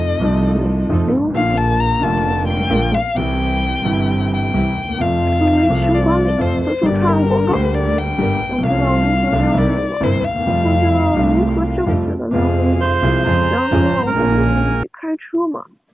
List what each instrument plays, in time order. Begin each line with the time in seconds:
Already playing: double bass F2, grand piano F2 C3 F3 A3 D#4, string section D#4 F4 A4, violin D#5
0.20 double bass C2, grand piano C2 C3 F3 A3, string section D#4 F4 A4
0.24 grand piano D#4
0.89 double bass F2, grand piano F2 C3 F3 A3 D#4, string section D#4 F4 A4
1.13 double bass G#1
1.18 grand piano G1
1.24 grand piano G#1
1.30 grand piano A1 D3
1.34 grand piano A#1 A#2 F3 A#3 F4, double bass A#1, string section D4 F4 A#4, violin F5
1.58 violin A5
1.80 violin A#5
2.00 grand piano F1 F2 D3 F3 A#3, double bass F1, string section D4 F4 A#4, violin A5
2.04 grand piano F4
2.48 violin G5
2.69 grand piano A#1 A#2 D3 F3 A#3 F4, double bass A#1, string section D4 F4 A#4
2.95 violin F5
3.15 double bass C2, grand piano C2 C3 E3 G3, string section C4 E4 G4, violin G5
3.19 grand piano E4
3.83 grand piano G1 G2 C3 E3 G3, double bass G1, string section C4 E4 G4
3.87 grand piano E4
4.34 violin G5
4.53 double bass C2, grand piano C2 C3 E3 G3 E4, string section C4 E4 G4
4.78 double bass D#2
4.84 grand piano D2
4.89 grand piano D#2
4.94 grand piano E2
4.98 grand piano F2 C3 F3 A3 F4, double bass F2, string section C4 F4 A4, violin F5
5.69 double bass C2, grand piano C2 C3 F3 A3 F4, string section C4 F4 A4
5.95 violin D5
6.38 grand piano F2 C3 F3 A3 F4, double bass F2, string section C4 F4 A4, violin C5
6.64 violin C5
6.81 double bass G1, grand piano G1 G2 D3 G3 A#3, string section D4 G4 A#4
6.86 grand piano G4, violin D5
7.09 violin A#4
7.49 grand piano D2 D3 G3 A#3, double bass D2, string section D4 G4 A#4
7.53 grand piano G4, violin C5
7.75 violin D5
7.99 violin G5
8.18 grand piano G1 G2 D3 G3 A#3 G4, double bass G1, string section D4 G4 A#4
8.43 double bass A#1
8.48 grand piano A1
8.54 grand piano A#1
8.59 grand piano B1 C3
8.63 grand piano C2 F3 A3 F4, double bass C2, string section C4 F4 A4, violin F5
9.32 grand piano C2 C3 F3 A3 F4, double bass C2, string section C4 F4 A4
9.54 grand piano C2 C3 G3 A#3 E4, double bass C2, string section C4 E4 A#4
9.59 violin D5
10.01 grand piano G1 G2 C3 G3 A#3 E4, double bass G1, string section C4 E4 A#4, violin C5
10.24 double bass D#2, violin F5
10.31 grand piano D2
10.36 grand piano D#2
10.40 grand piano E2
10.45 grand piano F2 C3 F3 G3 A3, double bass F2, string section A3 F4 G4
10.50 grand piano F4
11.15 double bass C2, grand piano C2 C3 G3 A3 F4, string section A3 F4 G4
11.86 double bass F2, grand piano F2 C3 F3 G3 A3 F4, string section A3 F4 G4
12.31 grand piano F2 C3 F3 G#3, double bass F2, string section C4 F4 G#4, violin F5
12.36 grand piano F4
12.81 bandoneon C5
13.02 double bass C2, grand piano C2 C3 F3 G#3 F4, string section C4 F4 G#4
13.25 double bass F2, grand piano F2 C#3 F3 G#3 F4, string section C#4 F4 G#4, violin A#5
13.71 double bass F2, grand piano F2 C#3 F3 G#3 F4, string section C#4 F4 G#4
13.94 double bass G#1
14.00 grand piano G1
14.07 grand piano G#1, bandoneon A#4
14.12 grand piano A1 D3
14.17 double bass A#1, grand piano A#1 A#2 G#3 A#3 F4, string section A#3 D4 G#4, violin G#5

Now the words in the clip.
对，撩妹，这才是重点。作为群管理，此处插入广告。想知道如何撩妹吗？想知道如何正确的撩妹吗？想要和老司机们一起开车吗？